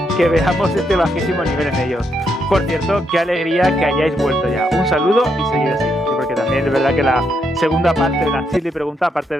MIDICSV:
0, 0, Header, 1, 8, 480
1, 0, Start_track
1, 0, Key_signature, 2, "major"
1, 0, Tempo, 543478
1, 1287, Time_signature, 4, 2, 24, 8
1, 7568, End_track
2, 0, Start_track
2, 0, Title_t, "Clean electric guitar"
2, 0, Program_c, 0, 27
2, 87, Note_on_c, 0, 86, 81
2, 156, Note_off_c, 0, 86, 0
2, 193, Note_on_c, 0, 86, 68
2, 266, Note_off_c, 0, 86, 0
2, 320, Note_on_c, 0, 73, 64
2, 392, Note_off_c, 0, 73, 0
2, 434, Note_on_c, 0, 76, 79
2, 506, Note_off_c, 0, 76, 0
2, 557, Note_on_c, 0, 81, 62
2, 630, Note_off_c, 0, 81, 0
2, 800, Note_on_c, 0, 85, 79
2, 871, Note_off_c, 0, 85, 0
2, 1035, Note_on_c, 0, 76, 67
2, 1109, Note_off_c, 0, 76, 0
2, 1160, Note_on_c, 0, 73, 75
2, 1231, Note_off_c, 0, 73, 0
2, 1280, Note_on_c, 0, 71, 68
2, 1352, Note_off_c, 0, 71, 0
2, 1396, Note_on_c, 0, 76, 66
2, 1468, Note_off_c, 0, 76, 0
2, 1524, Note_on_c, 0, 79, 64
2, 1595, Note_off_c, 0, 79, 0
2, 1881, Note_on_c, 0, 79, 74
2, 1952, Note_off_c, 0, 79, 0
2, 2000, Note_on_c, 0, 83, 77
2, 2072, Note_off_c, 0, 83, 0
2, 2132, Note_on_c, 0, 83, 67
2, 2199, Note_off_c, 0, 83, 0
2, 2255, Note_on_c, 0, 73, 58
2, 2323, Note_off_c, 0, 73, 0
2, 2369, Note_on_c, 0, 76, 77
2, 2437, Note_off_c, 0, 76, 0
2, 2495, Note_on_c, 0, 81, 67
2, 2562, Note_off_c, 0, 81, 0
2, 2731, Note_on_c, 0, 85, 81
2, 2800, Note_off_c, 0, 85, 0
2, 2966, Note_on_c, 0, 76, 66
2, 3036, Note_off_c, 0, 76, 0
2, 3100, Note_on_c, 0, 73, 71
2, 3165, Note_off_c, 0, 73, 0
2, 3215, Note_on_c, 0, 74, 77
2, 3283, Note_off_c, 0, 74, 0
2, 3338, Note_on_c, 0, 78, 71
2, 3404, Note_off_c, 0, 78, 0
2, 3453, Note_on_c, 0, 85, 67
2, 3521, Note_off_c, 0, 85, 0
2, 3813, Note_on_c, 0, 85, 79
2, 3880, Note_off_c, 0, 85, 0
2, 4039, Note_on_c, 0, 78, 69
2, 4110, Note_off_c, 0, 78, 0
2, 4168, Note_on_c, 0, 73, 64
2, 4238, Note_off_c, 0, 73, 0
2, 4281, Note_on_c, 0, 78, 84
2, 4351, Note_off_c, 0, 78, 0
2, 4399, Note_on_c, 0, 85, 71
2, 4471, Note_off_c, 0, 85, 0
2, 4524, Note_on_c, 0, 85, 77
2, 4593, Note_off_c, 0, 85, 0
2, 4648, Note_on_c, 0, 74, 81
2, 4717, Note_off_c, 0, 74, 0
2, 4762, Note_on_c, 0, 85, 70
2, 4832, Note_off_c, 0, 85, 0
2, 4879, Note_on_c, 0, 78, 63
2, 4951, Note_off_c, 0, 78, 0
2, 4999, Note_on_c, 0, 73, 82
2, 5069, Note_off_c, 0, 73, 0
2, 5125, Note_on_c, 0, 74, 78
2, 5194, Note_off_c, 0, 74, 0
2, 5360, Note_on_c, 0, 86, 71
2, 5431, Note_off_c, 0, 86, 0
2, 5722, Note_on_c, 0, 86, 80
2, 5791, Note_off_c, 0, 86, 0
2, 5971, Note_on_c, 0, 81, 69
2, 6037, Note_off_c, 0, 81, 0
2, 6081, Note_on_c, 0, 71, 69
2, 6151, Note_off_c, 0, 71, 0
2, 6211, Note_on_c, 0, 79, 86
2, 6277, Note_off_c, 0, 79, 0
2, 6321, Note_on_c, 0, 83, 70
2, 6391, Note_off_c, 0, 83, 0
2, 6447, Note_on_c, 0, 83, 80
2, 6515, Note_off_c, 0, 83, 0
2, 6562, Note_on_c, 0, 76, 78
2, 6632, Note_off_c, 0, 76, 0
2, 6684, Note_on_c, 0, 83, 74
2, 6752, Note_off_c, 0, 83, 0
2, 6812, Note_on_c, 0, 79, 70
2, 6879, Note_off_c, 0, 79, 0
2, 6931, Note_on_c, 0, 71, 78
2, 6997, Note_off_c, 0, 71, 0
2, 7049, Note_on_c, 0, 73, 78
2, 7117, Note_off_c, 0, 73, 0
2, 7184, Note_on_c, 0, 78, 76
2, 7246, Note_off_c, 0, 78, 0
2, 7301, Note_on_c, 0, 85, 77
2, 7365, Note_off_c, 0, 85, 0
2, 7568, End_track
3, 0, Start_track
3, 0, Title_t, "Steel-string acoustic guitar"
3, 0, Program_c, 1, 25
3, 0, Note_on_c, 1, 66, 62
3, 0, Note_on_c, 1, 74, 76
3, 293, Note_off_c, 1, 74, 0
3, 294, Note_off_c, 1, 66, 0
3, 337, Note_on_c, 1, 73, 81
3, 343, Note_on_c, 1, 64, 60
3, 670, Note_off_c, 1, 64, 0
3, 675, Note_off_c, 1, 73, 0
3, 678, Note_on_c, 1, 71, 91
3, 687, Note_on_c, 1, 62, 72
3, 1021, Note_off_c, 1, 62, 0
3, 1053, Note_off_c, 1, 71, 0
3, 1069, Note_on_c, 1, 67, 65
3, 1070, Note_on_c, 1, 59, 49
3, 1982, Note_off_c, 1, 59, 0
3, 1984, Note_off_c, 1, 67, 0
3, 3218, Note_on_c, 1, 69, 88
3, 3223, Note_on_c, 1, 61, 66
3, 3662, Note_off_c, 1, 61, 0
3, 3700, Note_on_c, 1, 73, 87
3, 3703, Note_off_c, 1, 69, 0
3, 3706, Note_on_c, 1, 66, 66
3, 4143, Note_off_c, 1, 66, 0
3, 4163, Note_on_c, 1, 78, 95
3, 4175, Note_on_c, 1, 69, 70
3, 4187, Note_off_c, 1, 73, 0
3, 4617, Note_off_c, 1, 69, 0
3, 4629, Note_on_c, 1, 69, 78
3, 4632, Note_off_c, 1, 78, 0
3, 4635, Note_on_c, 1, 76, 78
3, 5084, Note_off_c, 1, 69, 0
3, 5084, Note_off_c, 1, 76, 0
3, 5122, Note_on_c, 1, 74, 89
3, 5131, Note_on_c, 1, 69, 68
3, 5574, Note_off_c, 1, 69, 0
3, 5617, Note_off_c, 1, 74, 0
3, 5621, Note_on_c, 1, 64, 58
3, 5621, Note_on_c, 1, 73, 86
3, 5948, Note_off_c, 1, 64, 0
3, 5949, Note_off_c, 1, 73, 0
3, 5958, Note_on_c, 1, 64, 58
3, 5968, Note_on_c, 1, 71, 79
3, 6764, Note_off_c, 1, 64, 0
3, 6768, Note_off_c, 1, 71, 0
3, 7027, Note_on_c, 1, 69, 81
3, 7036, Note_on_c, 1, 61, 71
3, 7484, Note_off_c, 1, 61, 0
3, 7528, Note_off_c, 1, 69, 0
3, 7537, Note_on_c, 1, 73, 89
3, 7541, Note_on_c, 1, 66, 69
3, 7568, Note_off_c, 1, 66, 0
3, 7568, Note_off_c, 1, 73, 0
3, 7568, End_track
4, 0, Start_track
4, 0, Title_t, "Nylon-string guitar"
4, 0, Program_c, 2, 24
4, 75, Note_on_c, 2, 66, 54
4, 88, Note_on_c, 2, 62, 49
4, 94, Note_on_c, 2, 57, 41
4, 225, Note_off_c, 2, 66, 0
4, 232, Note_off_c, 2, 62, 0
4, 235, Note_off_c, 2, 57, 0
4, 320, Note_on_c, 2, 52, 74
4, 326, Note_on_c, 2, 57, 66
4, 330, Note_on_c, 2, 61, 72
4, 337, Note_on_c, 2, 69, 71
4, 468, Note_off_c, 2, 52, 0
4, 471, Note_off_c, 2, 57, 0
4, 473, Note_off_c, 2, 61, 0
4, 477, Note_off_c, 2, 69, 0
4, 564, Note_on_c, 2, 69, 53
4, 574, Note_on_c, 2, 61, 47
4, 578, Note_on_c, 2, 57, 36
4, 710, Note_off_c, 2, 69, 0
4, 715, Note_off_c, 2, 61, 0
4, 717, Note_off_c, 2, 57, 0
4, 1051, Note_on_c, 2, 69, 55
4, 1060, Note_on_c, 2, 61, 49
4, 1071, Note_on_c, 2, 57, 39
4, 1194, Note_off_c, 2, 69, 0
4, 1199, Note_off_c, 2, 61, 0
4, 1204, Note_off_c, 2, 57, 0
4, 1277, Note_on_c, 2, 55, 68
4, 1294, Note_on_c, 2, 59, 76
4, 1295, Note_on_c, 2, 64, 81
4, 1301, Note_on_c, 2, 67, 80
4, 1427, Note_off_c, 2, 55, 0
4, 1436, Note_off_c, 2, 59, 0
4, 1436, Note_off_c, 2, 64, 0
4, 1439, Note_off_c, 2, 67, 0
4, 1519, Note_on_c, 2, 67, 45
4, 1529, Note_on_c, 2, 64, 45
4, 1538, Note_on_c, 2, 59, 39
4, 1668, Note_off_c, 2, 67, 0
4, 1673, Note_off_c, 2, 64, 0
4, 1678, Note_off_c, 2, 59, 0
4, 2005, Note_on_c, 2, 67, 53
4, 2010, Note_on_c, 2, 64, 45
4, 2018, Note_on_c, 2, 59, 43
4, 2151, Note_off_c, 2, 67, 0
4, 2154, Note_off_c, 2, 64, 0
4, 2158, Note_off_c, 2, 59, 0
4, 2240, Note_on_c, 2, 61, 75
4, 2242, Note_on_c, 2, 64, 83
4, 2249, Note_on_c, 2, 69, 83
4, 2389, Note_off_c, 2, 61, 0
4, 2390, Note_off_c, 2, 64, 0
4, 2393, Note_off_c, 2, 69, 0
4, 2476, Note_on_c, 2, 69, 53
4, 2500, Note_on_c, 2, 64, 47
4, 2627, Note_off_c, 2, 69, 0
4, 2639, Note_off_c, 2, 64, 0
4, 2962, Note_on_c, 2, 69, 58
4, 2979, Note_on_c, 2, 64, 44
4, 3110, Note_off_c, 2, 69, 0
4, 3118, Note_off_c, 2, 64, 0
4, 3190, Note_on_c, 2, 54, 81
4, 3200, Note_on_c, 2, 57, 72
4, 3204, Note_on_c, 2, 61, 82
4, 3212, Note_on_c, 2, 69, 87
4, 3344, Note_off_c, 2, 54, 0
4, 3349, Note_off_c, 2, 57, 0
4, 3351, Note_off_c, 2, 61, 0
4, 3354, Note_off_c, 2, 69, 0
4, 3444, Note_on_c, 2, 69, 54
4, 3464, Note_on_c, 2, 61, 49
4, 3473, Note_on_c, 2, 57, 43
4, 3590, Note_off_c, 2, 69, 0
4, 3601, Note_off_c, 2, 61, 0
4, 3605, Note_off_c, 2, 57, 0
4, 3931, Note_on_c, 2, 69, 51
4, 3945, Note_on_c, 2, 61, 52
4, 3955, Note_on_c, 2, 57, 45
4, 4074, Note_off_c, 2, 69, 0
4, 4081, Note_off_c, 2, 61, 0
4, 4086, Note_off_c, 2, 57, 0
4, 4395, Note_on_c, 2, 69, 53
4, 4408, Note_on_c, 2, 61, 49
4, 4419, Note_on_c, 2, 57, 42
4, 4545, Note_off_c, 2, 69, 0
4, 4552, Note_off_c, 2, 61, 0
4, 4557, Note_off_c, 2, 57, 0
4, 4885, Note_on_c, 2, 69, 55
4, 4889, Note_on_c, 2, 61, 43
4, 4897, Note_on_c, 2, 57, 46
4, 5030, Note_off_c, 2, 69, 0
4, 5032, Note_off_c, 2, 61, 0
4, 5036, Note_off_c, 2, 57, 0
4, 5116, Note_on_c, 2, 52, 78
4, 5131, Note_on_c, 2, 62, 87
4, 5136, Note_on_c, 2, 69, 79
4, 5265, Note_off_c, 2, 52, 0
4, 5273, Note_off_c, 2, 62, 0
4, 5275, Note_off_c, 2, 69, 0
4, 5352, Note_on_c, 2, 69, 55
4, 5364, Note_on_c, 2, 62, 46
4, 5368, Note_on_c, 2, 57, 47
4, 5503, Note_off_c, 2, 69, 0
4, 5509, Note_off_c, 2, 62, 0
4, 5511, Note_off_c, 2, 57, 0
4, 5835, Note_on_c, 2, 69, 52
4, 5846, Note_on_c, 2, 62, 44
4, 5864, Note_on_c, 2, 57, 45
4, 5984, Note_off_c, 2, 69, 0
4, 5990, Note_off_c, 2, 62, 0
4, 5998, Note_off_c, 2, 57, 0
4, 6070, Note_on_c, 2, 52, 82
4, 6081, Note_on_c, 2, 64, 79
4, 6083, Note_on_c, 2, 59, 73
4, 6089, Note_on_c, 2, 67, 75
4, 6221, Note_off_c, 2, 52, 0
4, 6227, Note_off_c, 2, 64, 0
4, 6228, Note_off_c, 2, 59, 0
4, 6231, Note_off_c, 2, 67, 0
4, 6322, Note_on_c, 2, 67, 51
4, 6331, Note_on_c, 2, 64, 54
4, 6345, Note_on_c, 2, 59, 42
4, 6467, Note_off_c, 2, 67, 0
4, 6472, Note_off_c, 2, 64, 0
4, 6479, Note_off_c, 2, 59, 0
4, 6801, Note_on_c, 2, 64, 57
4, 6814, Note_on_c, 2, 59, 51
4, 6946, Note_off_c, 2, 64, 0
4, 6953, Note_off_c, 2, 59, 0
4, 7038, Note_on_c, 2, 54, 78
4, 7050, Note_on_c, 2, 57, 82
4, 7051, Note_on_c, 2, 61, 84
4, 7053, Note_on_c, 2, 69, 87
4, 7185, Note_off_c, 2, 54, 0
4, 7191, Note_off_c, 2, 57, 0
4, 7191, Note_off_c, 2, 61, 0
4, 7192, Note_off_c, 2, 69, 0
4, 7272, Note_on_c, 2, 69, 56
4, 7289, Note_on_c, 2, 61, 52
4, 7299, Note_on_c, 2, 57, 39
4, 7422, Note_off_c, 2, 69, 0
4, 7430, Note_off_c, 2, 61, 0
4, 7435, Note_off_c, 2, 57, 0
4, 7568, End_track
5, 0, Start_track
5, 0, Title_t, "Fingered electric bass"
5, 0, Program_c, 3, 33
5, 197, Note_on_c, 3, 40, 79
5, 296, Note_off_c, 3, 40, 0
5, 322, Note_on_c, 3, 33, 106
5, 515, Note_off_c, 3, 33, 0
5, 554, Note_on_c, 3, 40, 69
5, 848, Note_off_c, 3, 40, 0
5, 923, Note_on_c, 3, 40, 77
5, 1212, Note_off_c, 3, 40, 0
5, 1280, Note_on_c, 3, 28, 87
5, 1666, Note_off_c, 3, 28, 0
5, 1765, Note_on_c, 3, 28, 85
5, 1957, Note_off_c, 3, 28, 0
5, 2122, Note_on_c, 3, 31, 88
5, 2219, Note_off_c, 3, 31, 0
5, 2240, Note_on_c, 3, 33, 94
5, 2435, Note_off_c, 3, 33, 0
5, 2481, Note_on_c, 3, 40, 72
5, 2675, Note_off_c, 3, 40, 0
5, 3202, Note_on_c, 3, 38, 92
5, 3587, Note_off_c, 3, 38, 0
5, 3681, Note_on_c, 3, 38, 89
5, 3875, Note_off_c, 3, 38, 0
5, 3922, Note_on_c, 3, 38, 81
5, 4021, Note_off_c, 3, 38, 0
5, 4165, Note_on_c, 3, 38, 103
5, 4357, Note_off_c, 3, 38, 0
5, 4644, Note_on_c, 3, 38, 105
5, 4836, Note_off_c, 3, 38, 0
5, 4885, Note_on_c, 3, 50, 90
5, 5076, Note_off_c, 3, 50, 0
5, 5115, Note_on_c, 3, 33, 89
5, 5311, Note_off_c, 3, 33, 0
5, 5725, Note_on_c, 3, 33, 89
5, 5916, Note_off_c, 3, 33, 0
5, 6080, Note_on_c, 3, 28, 95
5, 6272, Note_off_c, 3, 28, 0
5, 6321, Note_on_c, 3, 35, 70
5, 6418, Note_off_c, 3, 35, 0
5, 6564, Note_on_c, 3, 28, 87
5, 6660, Note_off_c, 3, 28, 0
5, 6811, Note_on_c, 3, 40, 79
5, 6999, Note_off_c, 3, 40, 0
5, 7038, Note_on_c, 3, 38, 92
5, 7422, Note_off_c, 3, 38, 0
5, 7526, Note_on_c, 3, 38, 89
5, 7568, Note_off_c, 3, 38, 0
5, 7568, End_track
6, 0, Start_track
6, 0, Title_t, "Muted nylon-string guitar strokes"
6, 5125, Note_on_c, 9, 29, 70
6, 5214, Note_off_c, 9, 29, 0
6, 7568, End_track
7, 0, Start_track
7, 0, Title_t, "Shekere"
7, 89, Note_on_c, 9, 82, 90
7, 177, Note_off_c, 9, 82, 0
7, 324, Note_on_c, 9, 82, 74
7, 412, Note_off_c, 9, 82, 0
7, 564, Note_on_c, 9, 82, 72
7, 653, Note_off_c, 9, 82, 0
7, 688, Note_on_c, 9, 82, 24
7, 776, Note_off_c, 9, 82, 0
7, 792, Note_on_c, 9, 82, 75
7, 881, Note_off_c, 9, 82, 0
7, 1046, Note_on_c, 9, 82, 78
7, 1134, Note_off_c, 9, 82, 0
7, 1294, Note_on_c, 9, 82, 65
7, 1382, Note_off_c, 9, 82, 0
7, 1537, Note_on_c, 9, 82, 83
7, 1625, Note_off_c, 9, 82, 0
7, 1666, Note_on_c, 9, 82, 24
7, 1754, Note_off_c, 9, 82, 0
7, 1784, Note_on_c, 9, 82, 68
7, 1872, Note_off_c, 9, 82, 0
7, 2007, Note_on_c, 9, 82, 83
7, 2095, Note_off_c, 9, 82, 0
7, 2129, Note_on_c, 9, 82, 26
7, 2217, Note_off_c, 9, 82, 0
7, 2247, Note_on_c, 9, 82, 69
7, 2335, Note_off_c, 9, 82, 0
7, 2486, Note_on_c, 9, 82, 77
7, 2574, Note_off_c, 9, 82, 0
7, 2614, Note_on_c, 9, 82, 25
7, 2703, Note_off_c, 9, 82, 0
7, 7568, End_track
8, 0, Start_track
8, 0, Title_t, "Drums"
8, 83, Note_on_c, 9, 64, 65
8, 85, Note_on_c, 9, 38, 63
8, 87, Note_on_c, 9, 68, 62
8, 172, Note_off_c, 9, 64, 0
8, 173, Note_off_c, 9, 38, 0
8, 175, Note_off_c, 9, 68, 0
8, 207, Note_on_c, 9, 63, 62
8, 296, Note_off_c, 9, 63, 0
8, 323, Note_on_c, 9, 36, 82
8, 331, Note_on_c, 9, 63, 58
8, 412, Note_off_c, 9, 36, 0
8, 419, Note_off_c, 9, 63, 0
8, 441, Note_on_c, 9, 38, 68
8, 447, Note_on_c, 9, 68, 65
8, 529, Note_off_c, 9, 38, 0
8, 535, Note_off_c, 9, 68, 0
8, 685, Note_on_c, 9, 38, 21
8, 774, Note_off_c, 9, 38, 0
8, 805, Note_on_c, 9, 36, 79
8, 894, Note_off_c, 9, 36, 0
8, 925, Note_on_c, 9, 38, 64
8, 932, Note_on_c, 9, 68, 57
8, 1014, Note_off_c, 9, 38, 0
8, 1020, Note_off_c, 9, 68, 0
8, 1056, Note_on_c, 9, 64, 61
8, 1145, Note_off_c, 9, 64, 0
8, 1284, Note_on_c, 9, 38, 65
8, 1285, Note_on_c, 9, 36, 75
8, 1291, Note_on_c, 9, 68, 61
8, 1372, Note_off_c, 9, 38, 0
8, 1373, Note_off_c, 9, 36, 0
8, 1379, Note_off_c, 9, 68, 0
8, 1409, Note_on_c, 9, 38, 59
8, 1498, Note_off_c, 9, 38, 0
8, 1525, Note_on_c, 9, 63, 53
8, 1530, Note_on_c, 9, 38, 64
8, 1530, Note_on_c, 9, 68, 61
8, 1613, Note_off_c, 9, 63, 0
8, 1618, Note_off_c, 9, 38, 0
8, 1618, Note_off_c, 9, 68, 0
8, 1766, Note_on_c, 9, 36, 73
8, 1855, Note_off_c, 9, 36, 0
8, 2003, Note_on_c, 9, 38, 65
8, 2005, Note_on_c, 9, 64, 59
8, 2008, Note_on_c, 9, 68, 65
8, 2091, Note_off_c, 9, 38, 0
8, 2093, Note_off_c, 9, 64, 0
8, 2097, Note_off_c, 9, 68, 0
8, 2122, Note_on_c, 9, 63, 58
8, 2210, Note_off_c, 9, 63, 0
8, 2243, Note_on_c, 9, 38, 26
8, 2247, Note_on_c, 9, 36, 75
8, 2251, Note_on_c, 9, 63, 59
8, 2251, Note_on_c, 9, 64, 62
8, 2331, Note_off_c, 9, 38, 0
8, 2335, Note_off_c, 9, 36, 0
8, 2339, Note_off_c, 9, 63, 0
8, 2339, Note_off_c, 9, 64, 0
8, 2367, Note_on_c, 9, 38, 62
8, 2379, Note_on_c, 9, 68, 63
8, 2455, Note_off_c, 9, 38, 0
8, 2467, Note_off_c, 9, 68, 0
8, 2481, Note_on_c, 9, 64, 64
8, 2569, Note_off_c, 9, 64, 0
8, 2598, Note_on_c, 9, 63, 63
8, 2687, Note_off_c, 9, 63, 0
8, 7568, End_track
0, 0, End_of_file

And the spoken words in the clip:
que veamos este bajísimo nivel en ellos. Por cierto, qué alegría que hayáis vuelto ya. Un saludo y seguid así. Pues sí, porque también es verdad que la segunda parte de la Chile pregunta, aparte